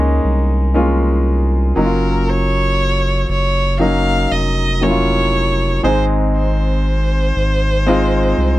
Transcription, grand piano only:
0.00 0.70 G#3 medium
0.00 0.70 A#3 medium
0.00 0.70 C#4 medium
0.00 0.70 D#4 medium
0.74 1.71 G#3 medium
0.74 1.72 A#3 medium
0.74 1.72 C#4 medium
0.74 1.72 F4 medium
1.76 3.70 F#3 medium
1.76 3.70 A#3 medium
1.76 3.70 C#4 medium
1.76 1.83 D#4 medium
1.84 3.73 F4 medium
3.79 4.76 F#3 medium
3.79 4.77 A#3 medium
3.79 4.77 C#4 medium
3.79 4.77 D#4 medium
4.81 5.78 F#3 medium
4.81 5.78 A#3 medium
4.81 5.79 C#4 medium
4.81 4.89 E4 medium
4.89 5.82 F4 medium
5.83 7.32 G#2 medium
5.83 7.77 G#3 medium
5.83 7.77 C4 medium
5.83 7.77 D#4 medium
5.83 7.77 G#4 medium
7.86 8.59 G#3 medium
7.86 8.59 C4 medium
7.86 8.59 D#4 medium
7.86 8.59 F4 medium

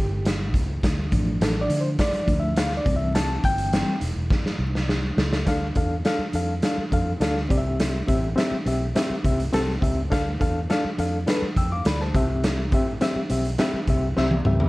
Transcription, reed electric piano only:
0.00 0.37 G4 medium
1.11 2.26 F3 medium
1.11 2.26 A3 medium
1.11 2.27 D4 medium
1.42 1.60 A4 medium
1.61 1.81 D5 medium
1.81 1.89 C5 medium
2.00 2.40 D5 medium
2.27 2.54 F3 soft
2.27 2.54 A3 soft
2.27 2.54 D4 medium
2.40 2.59 E5 medium
2.58 2.77 F5 medium
2.77 2.95 D5 medium
2.85 3.69 E3 medium
2.85 3.69 G3 soft
2.85 3.69 C4 medium
2.96 3.16 E5 medium
3.15 3.45 A5 loud
3.45 3.99 G5 loud
3.73 3.99 E3 soft
3.73 3.99 G3 soft
3.73 4.00 C4 medium
5.46 5.66 D4 loud
5.46 5.66 A4 medium
5.46 5.67 F5 loud
5.75 5.95 D4 medium
5.75 5.95 A4 medium
5.75 5.96 F5 medium
6.05 6.24 D4 loud
6.05 6.24 A4 medium
6.05 6.25 F5 loud
6.34 6.53 D4 medium
6.34 6.54 A4 medium
6.34 6.54 F5 medium
6.63 6.82 D4 medium
6.63 6.83 A4 medium
6.63 6.83 F5 medium
6.92 7.11 D4 medium
6.92 7.11 A4 medium
6.92 7.12 F5 medium
7.20 7.40 D4 medium
7.20 7.40 A4 medium
7.20 7.41 F5 loud
7.49 7.96 C4 medium
7.49 7.97 G4 medium
7.49 7.57 D5 medium
7.58 8.00 E5 medium
8.07 8.27 C4 medium
8.07 8.27 G4 medium
8.07 8.27 E5 loud
8.36 8.56 C4 loud
8.36 8.56 G4 medium
8.36 8.56 E5 loud
8.66 8.85 C4 medium
8.66 8.85 G4 medium
8.66 8.86 E5 medium
8.95 9.14 C4 medium
8.95 9.14 G4 medium
8.95 9.15 E5 medium
9.24 9.43 C4 medium
9.24 9.44 G4 medium
9.24 9.44 E5 medium
9.52 9.72 C4 loud
9.52 9.72 G4 medium
9.52 9.73 A4 loud
9.81 10.01 C4 medium
9.81 10.01 G4 medium
9.81 10.02 E5 medium
10.10 10.30 D4 loud
10.10 10.30 A4 loud
10.10 10.31 F5 loud
10.40 10.59 D4 medium
10.40 10.59 A4 medium
10.40 10.60 F5 loud
10.69 10.88 D4 loud
10.69 10.88 A4 loud
10.69 10.89 F5 loud
10.98 11.17 D4 medium
10.98 11.17 A4 medium
10.98 11.18 F5 medium
11.26 11.46 D4 medium
11.26 11.46 A4 medium
11.26 11.46 B4 loud
11.57 11.71 G5 medium
11.57 11.71 E6 medium
11.72 11.85 F5 medium
11.72 11.85 D6 medium
11.87 12.00 D5 medium
11.87 12.00 B5 medium
12.01 12.29 C5 soft
12.01 12.28 A5 medium
12.14 12.61 C4 medium
12.14 12.61 G4 medium
12.14 12.62 E5 medium
12.72 12.91 C4 medium
12.72 12.92 G4 medium
12.72 12.92 E5 medium
13.01 13.20 C4 loud
13.01 13.20 G4 medium
13.01 13.20 E5 loud
13.30 13.49 C4 medium
13.30 13.49 G4 medium
13.30 13.50 E5 medium
13.58 13.78 C4 medium
13.58 13.78 G4 medium
13.58 13.79 E5 medium
13.88 14.07 C4 medium
13.88 14.07 G4 medium
13.88 14.08 E5 medium
14.16 14.36 C4 loud
14.16 14.36 G4 medium
14.16 14.36 E5 loud
14.45 14.64 C4 medium
14.45 14.65 G4 medium
14.45 14.65 E5 medium

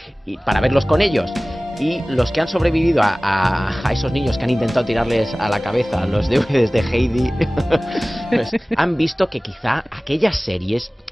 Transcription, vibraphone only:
0.53 0.96 G5 medium
0.94 1.73 F5 medium
1.77 1.96 E5 medium
2.19 3.40 D5 medium
3.86 4.25 G5 medium
4.28 5.13 E5 medium
5.11 5.47 D5 medium
5.46 5.52 B4 medium
5.52 6.73 C5 medium
7.19 7.58 G5 medium
7.61 8.46 F5 medium
8.44 8.50 E5 medium

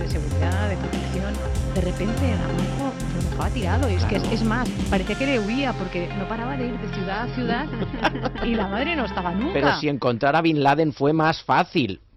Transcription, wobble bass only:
0.00 0.29 F1 loud
1.55 1.74 F1 loud
1.76 2.16 F1 loud
2.38 2.78 F1 loud
3.00 3.61 F1 loud
4.03 4.23 F1 loud
4.24 4.64 F1 loud
4.86 5.05 G#1 loud
5.07 8.36 F1 medium
8.38 9.77 C2 medium

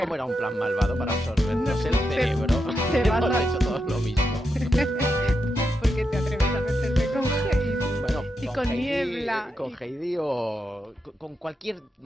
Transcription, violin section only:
1.09 1.22 G3 medium
1.09 1.22 F#4 medium
1.09 1.22 B4 medium
1.93 2.06 G3 medium
1.93 2.06 F#4 medium
1.93 2.06 B4 medium
2.77 3.01 G3 medium
2.77 3.01 F#4 medium
2.77 3.01 B4 medium
3.33 3.46 G3 medium
3.33 3.46 F#4 medium
3.33 3.46 B4 loud
4.17 4.30 G3 medium
4.17 4.30 F#4 medium
4.17 4.30 B4 medium
5.01 5.25 B3 medium
5.01 5.25 G4 medium
5.01 5.25 D5 medium
5.57 5.69 G3 medium
5.57 5.70 E4 medium
5.57 5.69 C5 medium
6.40 6.53 G3 medium
6.40 6.53 E4 medium
6.40 6.53 B4 medium
7.25 7.49 D4 medium
7.25 7.49 B4 medium
7.81 7.93 D4 medium
7.81 7.93 B4 medium
8.65 8.77 D4 medium
8.65 8.77 B4 loud
9.49 9.73 D4 medium
9.49 9.73 B4 medium

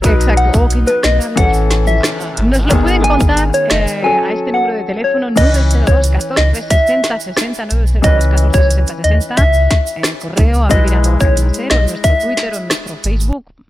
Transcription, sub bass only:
0.04 0.50 B1 loud
0.54 0.84 B1 loud
1.04 1.19 B1 loud
1.37 2.00 A1 loud
2.37 2.68 G#1 loud
2.71 3.17 G#1 loud
3.21 3.51 G#1 medium
3.71 3.86 F#1 loud
5.37 5.83 C#2 loud
5.87 6.18 C#2 medium
6.37 6.53 C#2 loud
7.71 8.01 B1 medium
8.04 8.50 C#2 loud
8.54 8.84 C#2 loud
9.04 9.19 D#2 medium
9.37 9.68 C#2 loud
10.38 10.68 C#2 medium
10.71 11.17 B1 loud
11.21 11.51 B1 loud
11.71 11.86 B1 loud
13.04 13.33 G#1 loud

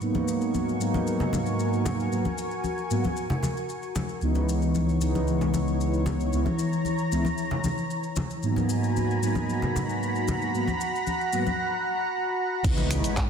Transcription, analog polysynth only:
0.00 0.77 G#2 medium
0.00 0.77 F#3 medium
0.00 0.77 A#3 medium
0.00 0.77 B3 medium
0.00 0.77 D#4 medium
0.79 2.08 G#2 medium
0.79 2.08 F#3 medium
0.79 2.09 A#3 medium
0.79 2.09 B3 medium
0.79 2.09 D#4 medium
2.11 2.25 G#2 medium
2.11 2.25 F#3 medium
2.11 2.25 A#3 medium
2.11 2.25 B3 medium
2.11 2.26 F#4 medium
2.90 3.04 G#2 medium
2.90 3.04 F#3 medium
2.90 3.04 A#3 medium
2.90 3.04 B3 medium
2.90 3.05 F#4 loud
4.21 4.98 C#2 medium
4.21 4.98 E3 medium
4.21 4.98 G#3 medium
4.21 4.98 B3 medium
4.21 4.98 D#4 medium
5.00 6.29 C#2 medium
5.00 6.29 E3 medium
5.00 6.30 G#3 medium
5.00 6.30 B3 medium
5.00 6.30 D#4 medium
6.32 6.46 C#2 medium
6.32 6.46 E3 medium
6.32 6.47 G#3 medium
6.32 6.47 B3 medium
6.32 6.47 E4 medium
7.11 7.25 C#2 medium
7.11 7.25 E3 medium
7.11 7.25 G#3 medium
7.11 7.26 B3 medium
7.11 7.26 E4 loud
8.42 9.19 G#2 medium
8.42 9.19 F#3 medium
8.42 9.19 A#3 medium
8.42 9.19 B3 medium
8.42 9.20 D#4 medium
9.21 10.50 G#2 medium
9.21 10.50 F#3 medium
9.21 10.51 A#3 medium
9.21 10.51 B3 medium
9.21 10.51 D#4 medium
10.53 10.67 G#2 medium
10.53 10.67 F#3 medium
10.53 10.68 A#3 medium
10.53 10.68 B3 medium
10.53 10.68 F#4 medium
11.32 11.46 G#2 medium
11.32 11.46 F#3 medium
11.32 11.46 A#3 medium
11.32 11.47 B3 medium
11.32 11.47 F#4 loud
12.63 13.30 E3 medium
12.63 13.30 G#3 medium
12.63 13.30 B3 medium
12.63 13.30 D#4 loud

